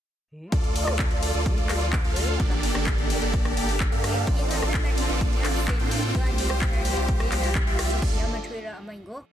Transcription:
0.52 sub bass D2, string section D3 F3 A3 F4, supersaw synth F4 A4 D5, kick, closed hi-hat
0.64 closed hi-hat
0.76 open hi-hat
0.87 sub bass D2, supersaw synth F4 A4 D5, cross-stick, closed hi-hat
0.99 kick, clap, closed hi-hat
1.11 closed hi-hat
1.23 open hi-hat
1.34 sub bass D2, supersaw synth F4 A4 D5, closed hi-hat
1.46 kick, closed hi-hat
1.58 closed hi-hat
1.69 sub bass D2, supersaw synth F4 A4 D5, cross-stick, clap, open hi-hat
1.81 closed hi-hat
1.93 kick, clap, open hi-hat
2.04 sub bass D2, supersaw synth F4 A4 F5, closed hi-hat
2.16 open hi-hat
2.28 closed hi-hat
2.40 sub bass G1, supersaw synth A#3 D4 G4 A4 D5, string section A#3 G4 A4, kick, closed hi-hat
2.52 closed hi-hat
2.63 open hi-hat
2.75 sub bass G1, supersaw synth A#3 D4 G4 A4 D5, cross-stick, closed hi-hat
2.87 kick, clap, closed hi-hat
2.98 closed hi-hat
3.10 open hi-hat
3.22 sub bass G1, supersaw synth A#3 D4 G4 A4 D5, closed hi-hat
3.34 kick, closed hi-hat
3.45 cross-stick, closed hi-hat
3.57 sub bass G1, supersaw synth A#3 D4 G4 A4 D5, open hi-hat
3.69 open hi-hat
3.80 kick, clap, closed hi-hat
3.92 sub bass G2, supersaw synth A#3 D4 G4 A4 F5, closed hi-hat
4.04 cross-stick, open hi-hat
4.16 closed hi-hat
4.27 sub bass A1, supersaw synth C4 D4 F4 A4 D5, string section C4 F4, kick, closed hi-hat
4.39 closed hi-hat
4.51 open hi-hat
4.62 sub bass A1, supersaw synth C4 D4 F4 A4 D5, cross-stick, closed hi-hat
4.74 kick, clap, closed hi-hat
4.86 closed hi-hat
4.98 open hi-hat
5.09 sub bass A1, supersaw synth C4 D4 F4 A4 D5, closed hi-hat
5.21 kick, closed hi-hat
5.33 closed hi-hat
5.44 sub bass A1, supersaw synth C4 D4 F4 A4 D5, cross-stick, clap, open hi-hat
5.56 closed hi-hat
5.68 kick, clap, open hi-hat
5.79 sub bass A2, supersaw synth C4 D4 F4 A4 G5, closed hi-hat
5.91 open hi-hat
6.03 closed hi-hat
6.15 sub bass C2, string section F3 G3 G4, supersaw synth F4 G4 C5, kick, closed hi-hat
6.27 closed hi-hat
6.38 open hi-hat
6.50 sub bass C2, supersaw synth F4 G4 C5, cross-stick
6.61 kick, clap, closed hi-hat
6.73 closed hi-hat
6.85 open hi-hat
6.97 sub bass C2, supersaw synth F4 G4 C5, closed hi-hat
7.08 kick, closed hi-hat
7.20 cross-stick, closed hi-hat
7.32 sub bass C2, supersaw synth F4 G4 C5, clap, open hi-hat
7.44 open hi-hat
7.55 kick, clap
7.67 sub bass C2, supersaw synth F4 G4 E5, closed hi-hat
7.79 cross-stick, open hi-hat
7.91 closed hi-hat
8.02 sub bass D2, string section F3 A3 D4 A4, supersaw synth F4 A4 D5, kick, crash

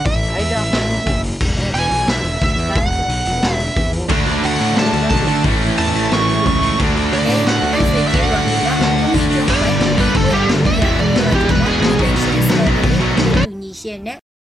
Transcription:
0.06 picked electric bass A1, lead electric guitar E5, kick, open hi-hat
0.23 open hi-hat
0.39 picked electric bass E2, open hi-hat
0.56 picked electric bass A1, open hi-hat
0.72 picked electric bass A1, snare, open hi-hat
0.90 open hi-hat
1.06 picked electric bass F#1, kick, open hi-hat
1.24 open hi-hat
1.41 picked electric bass E1, kick, crash
1.57 picked electric bass E1, open hi-hat
1.74 picked electric bass E1, lead electric guitar G#5, open hi-hat
1.91 picked electric bass B1, open hi-hat
2.07 picked electric bass B1, lead electric guitar E5, snare, open hi-hat
2.23 picked electric bass E1, open hi-hat
2.41 picked electric bass D2, lead electric guitar E5, kick, open hi-hat
2.57 picked electric bass E2, open hi-hat
2.75 picked electric bass E1, lead electric guitar F#5, kick, open hi-hat
2.92 open hi-hat
3.08 picked electric bass B1, open hi-hat
3.25 picked electric bass E1, open hi-hat
3.43 picked electric bass E1, snare, open hi-hat
3.55 lead electric guitar E5
3.60 open hi-hat
3.76 picked electric bass E2, kick, open hi-hat
3.93 open hi-hat
4.09 picked electric bass D2, distorted electric guitar D3 A3 D4 F#4, kick, crash
4.26 picked electric bass D2, open hi-hat
4.43 picked electric bass D2, lead electric guitar F#5, open hi-hat
4.59 picked electric bass A2, distorted electric guitar D3 A3 D4, open hi-hat
4.76 picked electric bass A2, lead electric guitar A5, snare, open hi-hat
4.93 picked electric bass D2, open hi-hat
5.10 picked electric bass B1, lead electric guitar A5, kick, open hi-hat
5.27 picked electric bass D3, distorted electric guitar D3 A3 D4, open hi-hat
5.43 picked electric bass A1, distorted electric guitar A2 E3 A3 C#4 E4, kick, open hi-hat
5.61 open hi-hat
5.78 picked electric bass E2, lead electric guitar A5, open hi-hat
5.94 picked electric bass A1, distorted electric guitar A2 E3 A3, open hi-hat
6.12 picked electric bass A1, lead electric guitar C#6, snare, open hi-hat
6.29 open hi-hat
6.46 picked electric bass C#2, lead electric guitar C#6, kick, open hi-hat
6.62 distorted electric guitar A2 E3 A3, open hi-hat
6.78 picked electric bass D2, distorted electric guitar D3 A3 D4 F#4, kick, crash
6.96 picked electric bass D2, open hi-hat
7.13 picked electric bass D2, lead electric guitar D5, open hi-hat
7.28 picked electric bass A2, distorted electric guitar D3 A3 D4, open hi-hat
7.45 picked electric bass A2, lead electric guitar F#5, snare, open hi-hat
7.62 picked electric bass D2, open hi-hat
7.73 lead electric guitar D5
7.80 picked electric bass B1, kick, open hi-hat
7.96 picked electric bass D3, distorted electric guitar D3 A3 D4, open hi-hat
8.07 lead electric guitar E5
8.13 picked electric bass D2, distorted electric guitar D3 A3 D4 F#4, lead electric guitar F#5, kick, open hi-hat
8.31 open hi-hat
8.46 picked electric bass A2, open hi-hat
8.62 picked electric bass D2, distorted electric guitar A3 D4, open hi-hat
8.66 distorted electric guitar D3
8.79 picked electric bass D2, snare, open hi-hat
8.98 open hi-hat
9.14 picked electric bass D3, kick, open hi-hat
9.30 distorted electric guitar D3 A3 D4, open hi-hat
9.48 picked electric bass G1, distorted electric guitar G2 D3 G3, lead electric guitar D5, kick, crash
9.63 picked electric bass G1, distorted electric guitar G2 D3 G3, crash
9.79 picked electric bass G1, distorted electric guitar G2 D3 G3, snare, crash
9.97 picked electric bass G1, distorted electric guitar G2 D3 G3, lead electric guitar B4, kick, crash
10.14 picked electric bass G1, distorted electric guitar G2 D3 G3, lead electric guitar A4, kick, crash
10.30 picked electric bass G1, distorted electric guitar G2 D3 G3, lead electric guitar G4, crash
10.47 picked electric bass G1, distorted electric guitar G2 D3 G3, snare, crash
10.64 picked electric bass D2, distorted electric guitar G2 D3 G3, lead electric guitar E5, kick, crash
10.81 picked electric bass E1, distorted electric guitar E2 B2 E3 G#3 B3, kick, crash
10.98 picked electric bass E1, distorted electric guitar E2 B2 E3 G#3, lead electric guitar D5, crash
11.14 picked electric bass E1, distorted electric guitar E2 B2 E3 G#3, snare, crash
11.19 lead electric guitar B4
11.31 picked electric bass E1, distorted electric guitar E2 B2 E3 G#3 B3, lead electric guitar G4, kick, crash
11.48 picked electric bass E1, distorted electric guitar E2 B2 E3 G#3, lead electric guitar B4, kick, crash
11.64 picked electric bass E1, distorted electric guitar E2 B2 E3 G#3 B3, lead electric guitar G#4, crash
11.80 picked electric bass A1, distorted electric guitar E2 B2 E3 G#3, snare, crash
11.99 picked electric bass B1, distorted electric guitar B2 D#3 F#3 B3, kick, crash
12.14 picked electric bass B1, distorted electric guitar B2 D#3 F#3 B3, crash
12.31 picked electric bass B1, distorted electric guitar B2 D#3 F#3 B3, crash
12.48 picked electric bass B1, distorted electric guitar B2 D#3 F#3 B3, snare, crash
12.66 picked electric bass B1, distorted electric guitar B2 D#3 F#3 B3, kick, crash
12.82 picked electric bass B1, distorted electric guitar B2 D#3 F#3 B3, kick, crash
12.98 picked electric bass B1, distorted electric guitar B2 D#3 F#3 B3, crash
13.15 picked electric bass B1, distorted electric guitar B2 D#3 F#3 B3, snare, crash
13.31 picked electric bass F#2, distorted electric guitar B2 D#3 F#3 B3, kick, crash
13.37 lead electric guitar D5

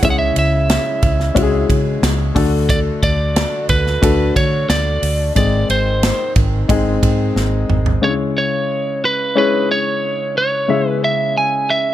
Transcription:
Already playing: woodwind section C#3 G#3 E4, upright piano G#3 C#4 E4 G#4
0.02 fingered electric bass C#2, upright piano C#3 G#3 C#4 E4 G#4, lead electric guitar E5, kick, hi-hat pedal, ride
0.10 lead electric guitar F#5
0.19 lead electric guitar E5
0.36 fingered electric bass C#2, lead electric guitar E5, ride
0.70 snare, ride
1.03 fingered electric bass C#2, kick, ride
1.20 snare
1.35 fingered electric bass C#2, upright piano G#3 C#4 E4 F#4, kick, ride
1.43 upright piano G#4
1.70 fingered electric bass C#3, kick, ride
2.02 fingered electric bass C#2, snare, ride
2.35 fingered electric bass D2, woodwind section D3 A3 F#4, upright piano D3 A3 D4 F#4 A4, kick, open hi-hat, ride
2.69 lead electric guitar D5, kick, hi-hat pedal, ride
3.03 fingered electric bass D2, lead electric guitar D5, kick, ride
3.36 snare, ride
3.69 fingered electric bass D2, lead electric guitar B4, kick, ride
3.87 snare
4.02 fingered electric bass D2, upright piano A3 D4 F#4 A4, kick, ride
4.36 fingered electric bass D3, lead electric guitar C#5, kick, ride
4.70 fingered electric bass D2, lead electric guitar D5, snare, ride
5.02 fingered electric bass D2, open hi-hat, ride
5.35 fingered electric bass G#1, upright piano G#2 G#3 C4 D#4 G#4, woodwind section D#3 G#3 C4, lead electric guitar D5, kick, hi-hat pedal, ride
5.69 fingered electric bass G#1, lead electric guitar C5, ride
6.03 snare, ride
6.36 fingered electric bass G#1, kick, ride
6.69 fingered electric bass G#1, upright piano G#3 C4 D#4 G#4, kick, ride
7.03 fingered electric bass G#2, kick, ride
7.36 fingered electric bass G#1, snare
7.69 fingered electric bass G#1, mid tom
7.86 floor tom
8.02 upright piano C#3 G#3 C#4 D4 G#4 C#5, lead electric guitar C#5
8.09 upright piano E4
8.38 lead electric guitar C#5
9.05 lead electric guitar B4
9.35 upright piano G#3 C#4 E4 G#4 C#5, lead electric guitar B4
9.71 lead electric guitar C#5
10.38 lead electric guitar C#5
10.68 upright piano C#3 G#3 C#4 E4 G#4 E5
10.89 lead electric guitar B4
11.04 lead electric guitar E5
11.38 lead electric guitar G#5
11.70 lead electric guitar E5

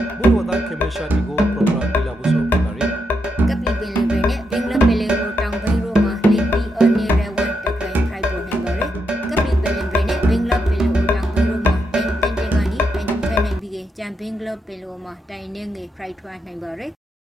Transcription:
0.10 djembe slap
0.24 talking drum A#3, bombo rim, bombo low, djembe slap, djembe bass, low conga
0.38 djembe slap, high conga
0.52 cowbell, djembe tone, high conga
0.67 bombo rim, high conga
0.81 bombo rim, djembe bass
0.95 cowbell, djembe slap, djembe tone
1.10 bombo low, djembe slap, high conga, low conga
1.24 djembe slap
1.38 talking drum G#3, bombo rim, cowbell, djembe slap, djembe bass
1.53 djembe slap, djembe tone
1.61 talking drum G#3
1.67 talking drum F3, djembe slap, high conga
1.81 bombo low, cowbell, low conga
1.95 bombo rim, djembe tone, djembe bass
2.11 high conga
2.24 talking drum D#3, cowbell, high conga
2.38 djembe tone
2.52 bombo rim, bombo low, djembe slap, djembe bass, low conga
2.67 djembe slap, high conga
2.81 cowbell, djembe tone, high conga
2.96 bombo rim, high conga
3.10 bombo rim, djembe bass
3.24 cowbell, djembe slap, djembe tone
3.38 bombo low, djembe slap, high conga, low conga
3.53 djembe slap
3.67 bombo rim, cowbell, djembe slap, djembe bass
3.81 djembe slap, djembe tone
3.96 djembe slap, high conga
4.10 bombo low, cowbell, low conga
4.24 bombo rim, djembe tone, djembe bass
4.39 high conga
4.52 cowbell, high conga
4.67 djembe tone
4.75 talking drum C#4
4.81 talking drum A#3, bombo rim, bombo low, djembe slap, low conga, djembe bass
4.96 djembe slap, high conga
5.09 cowbell, djembe tone, high conga
5.25 bombo rim
5.38 bombo rim, djembe bass
5.53 cowbell, djembe slap, djembe tone
5.67 bombo low, djembe slap, high conga, low conga
5.82 djembe slap
5.95 talking drum G#3, bombo rim, cowbell, djembe slap, djembe bass
6.10 djembe slap, djembe tone
6.24 talking drum G#3, djembe slap, high conga
6.38 bombo low, cowbell, low conga
6.53 bombo rim, djembe tone, djembe bass
6.67 high conga
6.81 talking drum A#3, cowbell, high conga
6.95 talking drum G#3, djembe tone
7.09 bombo rim, bombo low, djembe slap, high conga, djembe bass, low conga
7.25 bombo rim
7.38 cowbell, high conga, djembe tone
7.53 djembe slap
7.67 bombo rim, djembe bass
7.81 cowbell, djembe slap, djembe tone
7.95 bombo low, djembe slap, high conga, low conga
8.10 bombo rim
8.23 bombo rim, cowbell, djembe slap, djembe bass
8.38 djembe tone
8.51 bombo rim, djembe slap, high conga
8.66 bombo low, cowbell, djembe bass, low conga
8.80 bombo rim, djembe bass, low conga
8.94 bombo rim, djembe bass, low conga
9.08 cowbell, djembe slap, high conga
9.23 bombo rim, djembe slap, high conga
9.37 bombo rim, bombo low, djembe slap, djembe tone, djembe bass, low conga
9.52 djembe slap, high conga, djembe bass
9.65 cowbell, djembe tone, high conga
9.81 bombo rim, djembe tone, high conga
9.94 bombo rim, djembe bass
10.09 cowbell, djembe slap, djembe tone
10.23 bombo low, high conga, djembe bass, low conga
10.38 djembe slap
10.52 bombo rim, cowbell, djembe slap, djembe tone, djembe bass
10.66 djembe slap, djembe tone, djembe bass
10.80 djembe tone, high conga
10.95 bombo low, cowbell, djembe bass, low conga
11.09 bombo rim, djembe tone, djembe bass
11.23 djembe tone, high conga
11.36 cowbell, high conga, djembe bass
11.52 djembe tone
11.65 bombo rim, bombo low, djembe slap, low conga, djembe bass
11.80 djembe slap, high conga
11.94 cowbell, high conga, djembe tone
12.08 bombo rim, djembe tone
12.23 bombo rim, djembe bass
12.37 cowbell, djembe slap, djembe tone
12.51 bombo low, djembe slap, high conga, low conga
12.66 djembe slap, djembe tone
12.80 bombo rim, cowbell, djembe slap, djembe bass
12.94 djembe slap, djembe tone
13.08 djembe slap, high conga
13.23 bombo low, cowbell, djembe tone, low conga
13.37 bombo rim, djembe tone, djembe bass
13.51 djembe tone, high conga

